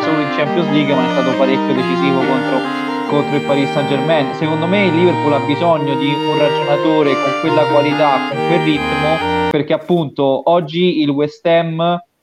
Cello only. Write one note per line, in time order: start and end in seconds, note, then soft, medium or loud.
0.03 0.45 D3 medium
0.46 0.91 G3 medium
0.89 1.32 F3 medium
1.33 1.79 G3 medium
1.77 2.20 F3 medium
2.20 2.64 D#3 medium
2.64 3.10 D3 medium
3.09 4.44 D#3 medium
4.43 5.75 A#2 medium
5.76 7.01 D#3 medium
7.05 7.47 D3 medium
7.48 7.92 C3 medium
7.91 8.33 D3 medium
8.34 8.76 D#3 medium
8.77 9.20 D#2 medium
9.21 9.51 F2 medium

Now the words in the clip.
solo in Champions League, ma è stato parecchio decisivo contro contro il Paris Saint Germain. Secondo me il Liverpool ha bisogno di un ragionatore con quella qualità, con quel ritmo, perché appunto oggi il West Ham